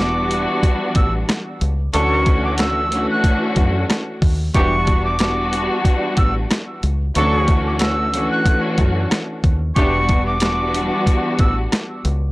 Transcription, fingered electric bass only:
0.00 0.45 E1 loud
0.96 1.23 A1 loud
1.61 1.88 C#2 loud
1.94 3.06 D2 loud
3.57 3.83 F#2 medium
4.22 4.49 D#2 medium
4.55 5.67 E1 loud
6.18 6.44 A1 loud
6.83 7.10 C#2 loud
7.16 8.28 D2 loud
8.79 9.05 F#2 medium
9.44 9.70 D#2 loud
9.77 10.89 E1 loud
11.40 11.66 A1 loud
12.05 12.31 C#2 loud

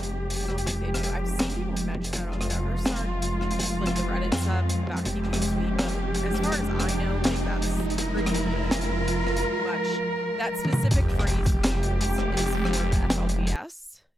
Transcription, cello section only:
0.00 10.87 F3 medium
0.00 10.87 G#3 medium
0.00 2.12 G4 medium
2.13 5.05 F4 medium
5.05 7.97 G4 medium
7.98 10.90 A#4 medium
10.91 13.56 F3 medium
10.91 13.56 G#3 medium
10.91 13.56 G4 medium

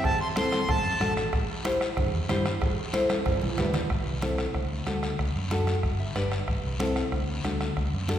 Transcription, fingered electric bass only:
0.04 0.17 A1 medium
0.69 0.82 A1 medium
0.84 0.91 F#2 medium
1.01 1.26 A1 medium
1.33 1.46 A1 medium
1.97 2.10 G2 medium
2.13 2.20 E2 loud
2.29 2.55 G2 medium
2.62 2.74 A1 medium
3.26 3.39 G1 medium
3.42 3.48 B1 medium
3.58 3.84 D2 medium
3.90 4.03 A1 medium
4.06 4.45 C2 medium
4.55 4.80 D2 medium
4.87 5.12 D2 medium
5.19 5.32 D2 medium
5.35 5.74 F#2 medium
5.84 6.09 G1 medium
6.16 6.41 G1 medium
6.48 6.61 A1 medium
6.64 7.03 C2 medium
7.12 7.38 D2 medium
7.44 7.70 D2 medium
7.77 7.90 D2 medium
7.93 8.18 F#2 medium

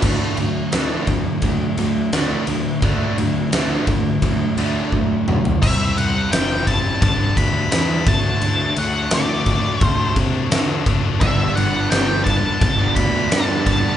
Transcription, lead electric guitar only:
5.62 5.98 E5 loud
5.97 6.32 F#5 loud
6.32 6.67 G5 loud
6.67 7.01 A5 loud
7.02 7.38 A5 loud
7.37 7.71 B5 loud
7.72 8.08 B5 loud
8.08 8.78 A5 loud
8.78 9.14 F#5 loud
9.14 9.84 D5 medium
9.84 10.14 C5 medium
11.21 11.57 E5 medium
11.55 11.90 F#5 medium
11.90 12.23 G5 medium
12.24 12.97 A5 loud
12.95 13.29 B5 loud
13.32 13.65 A5 loud
13.66 13.97 A5 loud

